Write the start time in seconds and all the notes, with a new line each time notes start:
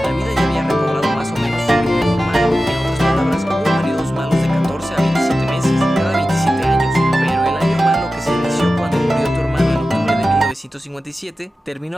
0.04 C2 C3 G3 C5
0.22 E4
0.36 E3 G3 C4 E4 G4 C5 G5
0.55 G3
0.70 G1 D3 E4 G4
0.87 G4
1.02 A2 G3 C4 E4 C5 G5
1.20 G4
1.35 A#1 A#2 A#3 A#5
1.47 F5
1.53 D4
1.59 D5
1.68 G1 D3 A#3 D4 F4 G4 A#4 D5 A#5
1.86 A#3 D4 F4 C5
2.01 A1 F2 D4 D5
2.18 F4 G4
2.33 A#1 D3 A#3 D4 F4 A#4 D5 A#5
2.51 D4 F4 E5
2.67 C2 C3 G3
2.85 E4 A4
2.99 E3 G3 C4 E4 G4 C5 G5
3.16 G3 C4 E4 A4
3.32 G2 E4 A#4
3.47 G4 C5 D5
3.65 E3 G3 C4 E4 G4 C5 G5
3.82 C4 E4
3.98 C2 C3 C4
4.16 E4
4.31 E3 G3 C4 E4
4.49 G3
4.64 G1 G2 C4
4.82 E4 D5
4.97 E3 G3 C4 E4 E5
5.15 C4 E4 G4 F5
5.30 C2 C3 C4 E5
5.48 E4 D5
5.63 E3 G3 C4 E4 C5
5.81 G3 D5
5.96 G1 G2 C4 E5
6.14 E4 F5
6.29 E3 G3 C4 E4 G5
6.46 C4 E4 G4 G#5
6.62 C2 C3 C4 G5
6.80 A#5
6.94 E3 G3 C4 E4 C6
7.13 G3 A5
7.28 G1 G2 C4 G5
7.46 E4 C5
7.60 E3 G3 C4 E4 E5
7.79 G4 G5
7.94 A#1 A#2 D4 F5
8.11 A#3 E5
8.26 D3 A#3 D4 F4 D5
8.44 D4 C5
8.59 A1 F2 A#3 D5
8.77 D4 F4
8.92 A#1 D3 A#3 D4 F4 A#4
9.10 D4 E5
9.25 C2 C3 E4
9.57 E3 G3 C4 E4
9.75 C4 E4
9.90 G1 A2 G3 E5
10.08 E4 F5
10.23 G2 G3 G5
10.40 C4 A#5